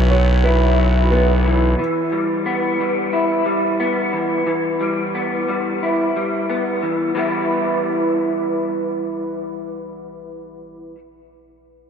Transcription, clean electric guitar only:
Already playing: B2 E3 F#3 B3
0.12 F#3
0.45 E4
0.79 F#3
1.12 B3
1.45 E3
1.79 E3
2.12 G3
2.46 B3
2.80 G3
3.13 E4
3.46 G3
3.80 B3
4.13 E3
4.47 E3
4.81 G3
5.15 B3
5.49 G3
5.83 E4
6.16 G3
6.50 B3
6.83 E3
7.15 E3 G3 B3 E4

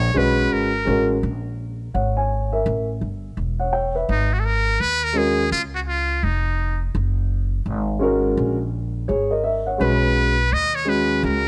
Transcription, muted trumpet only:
Already playing: C#5
0.17 B4
0.53 A#4
4.10 D#4
4.33 F#4
4.40 A4
4.45 A#4
4.81 B4
5.04 A#4
5.17 G#4
5.52 F4
5.75 F#4
5.88 F4
6.24 D#4
9.81 B4
10.53 D#5
10.75 C#5
10.89 B4
11.25 A#4

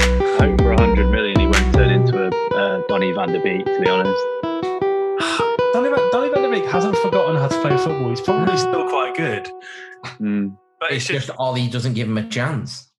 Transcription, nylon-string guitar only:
Already playing: B4
0.20 G4
0.59 G4
0.78 A#4
0.97 B4
1.36 E4
1.55 F#4
1.74 G4
2.13 F#4
2.32 A#4
2.51 B4
2.89 B4
3.28 G4
3.66 G4
3.86 A#4
4.05 B4
4.43 E4
4.63 F#4
4.82 G4
5.20 E4
5.39 A#4
5.59 B4
5.97 B4
6.36 G4
6.74 G4
6.93 A#4
7.13 B4
7.51 E4
7.70 F#4
7.89 G4
8.28 F#4
8.47 F#4

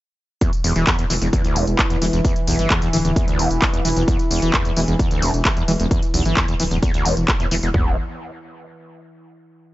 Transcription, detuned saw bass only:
0.64 E1
0.76 E1
1.10 E1
1.21 E1
1.56 E1
1.67 E1
2.02 E1
2.13 E1
2.48 B1
2.59 G1
2.93 D1
3.05 D1
3.39 E1
3.51 E1
3.85 E1
3.96 E1
4.31 E1
4.42 E1
4.76 E1
4.88 E1
5.22 E1
5.34 E1
5.68 E1
5.80 E1
6.14 B1
6.25 G1
6.60 D1
6.71 D1
7.05 E1
7.17 E1
7.51 E1
7.63 E1
7.74 E1

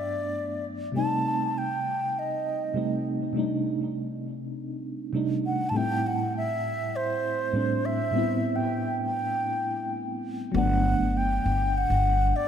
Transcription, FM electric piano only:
Already playing: G2 F#3 A3 B3 D4
0.92 C3 G3 A3
0.97 C4 D#4
2.74 C3 G3 A3 C4 D#4
3.33 C3 G3 A3
3.37 D4 D#4
5.13 C3 G3 A3 D4 D#4
5.71 A2 G3 A3
5.76 C4 E4
7.53 A2 G3 A3 C4 D4
8.11 A2 G3 B3
8.16 C4 E4
10.52 F#3 A3
10.56 B3 D4

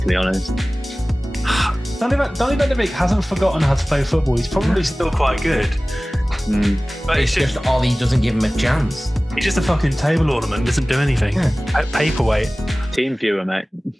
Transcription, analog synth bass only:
0.08 A1
0.48 A1
0.98 A1
1.35 A1
2.10 A1
2.50 A1
3.00 A1
3.61 A2
3.76 E2
3.87 F#1
4.12 E1
4.51 E1
5.02 E1
5.38 E1
6.14 E1
6.53 E1
7.03 E1
8.04 B1
8.15 A1
8.55 A1
9.05 A1
9.41 A1
10.17 A1
10.56 A1
11.07 A1
12.08 F#1
12.19 E1
12.58 E1

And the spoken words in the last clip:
To be honest, Donny Van, Donny Van de Beek hasn't forgotten how to play football. He's probably still quite good, Mm. but it's it's just, just Ollie doesn't give him a chance. He's just a fucking table ornament. Doesn't do anything. Yeah. Pa- Paperweight. team viewer, mate.